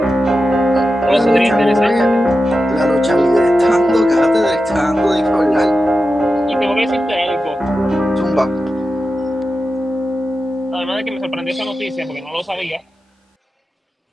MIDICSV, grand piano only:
0, 0, Header, 1, 2, 480
1, 0, Start_track
1, 0, Key_signature, -3, "minor"
1, 0, Tempo, 738007
1, 23, Time_signature, 3, 2, 24, 8
1, 1464, Tempo, 814111
1, 2904, Tempo, 859599
1, 3384, Tempo, 972447
1, 3864, Tempo, 1075269
1, 4344, Tempo, 967742
1, 7201, End_track
2, 0, Start_track
2, 0, Title_t, "Grand piano"
2, 0, Program_c, 0, 0
2, 0, Control_c, 0, 64, 127
2, 15, Note_on_c, 0, 36, 40
2, 37, Control_c, 0, 64, 0
2, 146, Control_c, 0, 64, 127
2, 174, Note_off_c, 0, 36, 0
2, 175, Note_on_c, 0, 68, 29
2, 178, Note_on_c, 0, 72, 31
2, 178, Note_on_c, 0, 77, 31
2, 321, Note_off_c, 0, 68, 0
2, 322, Note_off_c, 0, 77, 0
2, 323, Note_off_c, 0, 72, 0
2, 336, Note_on_c, 0, 68, 28
2, 337, Note_on_c, 0, 72, 29
2, 338, Note_on_c, 0, 77, 31
2, 480, Note_off_c, 0, 68, 0
2, 481, Note_off_c, 0, 72, 0
2, 481, Note_off_c, 0, 77, 0
2, 493, Note_on_c, 0, 68, 34
2, 496, Note_on_c, 0, 72, 31
2, 498, Note_on_c, 0, 77, 33
2, 639, Note_off_c, 0, 68, 0
2, 640, Note_off_c, 0, 72, 0
2, 641, Note_off_c, 0, 77, 0
2, 663, Note_on_c, 0, 68, 29
2, 665, Note_on_c, 0, 77, 32
2, 666, Note_on_c, 0, 72, 30
2, 805, Note_off_c, 0, 68, 0
2, 806, Note_off_c, 0, 77, 0
2, 807, Note_off_c, 0, 72, 0
2, 819, Note_on_c, 0, 68, 32
2, 822, Note_on_c, 0, 72, 31
2, 824, Note_on_c, 0, 77, 36
2, 963, Note_off_c, 0, 68, 0
2, 965, Note_off_c, 0, 72, 0
2, 966, Note_off_c, 0, 77, 0
2, 977, Note_on_c, 0, 68, 30
2, 982, Note_on_c, 0, 72, 34
2, 983, Note_on_c, 0, 77, 38
2, 1122, Note_off_c, 0, 68, 0
2, 1124, Note_off_c, 0, 72, 0
2, 1125, Note_off_c, 0, 77, 0
2, 1139, Note_on_c, 0, 68, 32
2, 1140, Note_on_c, 0, 72, 29
2, 1144, Note_on_c, 0, 77, 32
2, 1283, Note_off_c, 0, 68, 0
2, 1284, Note_off_c, 0, 72, 0
2, 1286, Note_off_c, 0, 77, 0
2, 1300, Note_on_c, 0, 72, 37
2, 1301, Note_on_c, 0, 68, 34
2, 1304, Note_on_c, 0, 77, 36
2, 1448, Note_off_c, 0, 68, 0
2, 1448, Note_off_c, 0, 72, 0
2, 1450, Note_off_c, 0, 77, 0
2, 1464, Note_on_c, 0, 36, 40
2, 1476, Control_c, 0, 64, 0
2, 1568, Control_c, 0, 64, 127
2, 1617, Note_off_c, 0, 36, 0
2, 1619, Note_on_c, 0, 70, 31
2, 1623, Note_on_c, 0, 72, 30
2, 1625, Note_on_c, 0, 76, 28
2, 1772, Note_off_c, 0, 70, 0
2, 1774, Note_off_c, 0, 72, 0
2, 1775, Note_off_c, 0, 76, 0
2, 1787, Note_on_c, 0, 70, 29
2, 1788, Note_on_c, 0, 72, 28
2, 1792, Note_on_c, 0, 76, 30
2, 1937, Note_off_c, 0, 70, 0
2, 1938, Note_off_c, 0, 72, 0
2, 1940, Note_off_c, 0, 76, 0
2, 1957, Note_on_c, 0, 70, 31
2, 1962, Note_on_c, 0, 72, 30
2, 1965, Note_on_c, 0, 76, 29
2, 2101, Note_off_c, 0, 70, 0
2, 2103, Note_off_c, 0, 72, 0
2, 2105, Note_off_c, 0, 76, 0
2, 2119, Note_on_c, 0, 70, 26
2, 2120, Note_on_c, 0, 72, 28
2, 2122, Note_on_c, 0, 76, 30
2, 2257, Note_off_c, 0, 70, 0
2, 2258, Note_off_c, 0, 72, 0
2, 2259, Note_off_c, 0, 76, 0
2, 2272, Note_on_c, 0, 70, 29
2, 2274, Note_on_c, 0, 72, 28
2, 2275, Note_on_c, 0, 76, 33
2, 2412, Note_off_c, 0, 70, 0
2, 2413, Note_off_c, 0, 72, 0
2, 2414, Note_off_c, 0, 76, 0
2, 2429, Note_on_c, 0, 72, 29
2, 2432, Note_on_c, 0, 70, 27
2, 2433, Note_on_c, 0, 76, 32
2, 2570, Note_off_c, 0, 72, 0
2, 2572, Note_off_c, 0, 70, 0
2, 2572, Note_off_c, 0, 76, 0
2, 2593, Note_on_c, 0, 70, 29
2, 2597, Note_on_c, 0, 72, 28
2, 2597, Note_on_c, 0, 76, 29
2, 2732, Note_off_c, 0, 70, 0
2, 2734, Note_off_c, 0, 76, 0
2, 2735, Note_off_c, 0, 72, 0
2, 2749, Note_on_c, 0, 70, 28
2, 2752, Note_on_c, 0, 72, 29
2, 2755, Note_on_c, 0, 76, 32
2, 2890, Note_off_c, 0, 70, 0
2, 2892, Note_off_c, 0, 72, 0
2, 2893, Note_off_c, 0, 76, 0
2, 2905, Note_on_c, 0, 36, 34
2, 2914, Control_c, 0, 64, 0
2, 3036, Control_c, 0, 64, 127
2, 3054, Note_off_c, 0, 36, 0
2, 3058, Note_on_c, 0, 72, 25
2, 3059, Note_on_c, 0, 68, 25
2, 3060, Note_on_c, 0, 77, 28
2, 3201, Note_off_c, 0, 68, 0
2, 3201, Note_off_c, 0, 72, 0
2, 3202, Note_off_c, 0, 77, 0
2, 3214, Note_on_c, 0, 72, 24
2, 3215, Note_on_c, 0, 68, 23
2, 3221, Note_on_c, 0, 77, 27
2, 3366, Note_off_c, 0, 68, 0
2, 3366, Note_off_c, 0, 72, 0
2, 3369, Note_off_c, 0, 77, 0
2, 3383, Note_on_c, 0, 68, 24
2, 3384, Note_on_c, 0, 72, 27
2, 3385, Note_on_c, 0, 77, 27
2, 3522, Note_off_c, 0, 68, 0
2, 3523, Note_off_c, 0, 72, 0
2, 3523, Note_off_c, 0, 77, 0
2, 3536, Note_on_c, 0, 68, 23
2, 3538, Note_on_c, 0, 72, 23
2, 3542, Note_on_c, 0, 77, 25
2, 3681, Note_off_c, 0, 68, 0
2, 3682, Note_off_c, 0, 72, 0
2, 3684, Note_off_c, 0, 77, 0
2, 3701, Note_on_c, 0, 68, 24
2, 3705, Note_on_c, 0, 72, 22
2, 3707, Note_on_c, 0, 77, 28
2, 3849, Note_off_c, 0, 68, 0
2, 3851, Note_off_c, 0, 72, 0
2, 3852, Note_off_c, 0, 77, 0
2, 3864, Note_on_c, 0, 68, 25
2, 3866, Note_on_c, 0, 77, 25
2, 3867, Note_on_c, 0, 72, 23
2, 4007, Note_off_c, 0, 68, 0
2, 4008, Note_off_c, 0, 77, 0
2, 4009, Note_off_c, 0, 72, 0
2, 4026, Note_on_c, 0, 68, 21
2, 4028, Note_on_c, 0, 72, 22
2, 4030, Note_on_c, 0, 77, 25
2, 4176, Note_off_c, 0, 68, 0
2, 4177, Note_off_c, 0, 72, 0
2, 4178, Note_off_c, 0, 77, 0
2, 4197, Note_on_c, 0, 68, 25
2, 4199, Note_on_c, 0, 77, 25
2, 4200, Note_on_c, 0, 72, 23
2, 4332, Note_off_c, 0, 68, 0
2, 4333, Note_off_c, 0, 77, 0
2, 4334, Note_off_c, 0, 72, 0
2, 4345, Note_on_c, 0, 36, 30
2, 4357, Control_c, 0, 64, 0
2, 4386, Note_on_c, 0, 43, 26
2, 4423, Note_on_c, 0, 55, 23
2, 4462, Note_on_c, 0, 60, 23
2, 4477, Control_c, 0, 64, 127
2, 4500, Note_on_c, 0, 63, 25
2, 4538, Note_on_c, 0, 67, 25
2, 6659, Note_off_c, 0, 36, 0
2, 6700, Note_off_c, 0, 43, 0
2, 6737, Note_off_c, 0, 55, 0
2, 6776, Note_off_c, 0, 60, 0
2, 6814, Note_off_c, 0, 63, 0
2, 6852, Note_off_c, 0, 67, 0
2, 7201, End_track
0, 0, End_of_file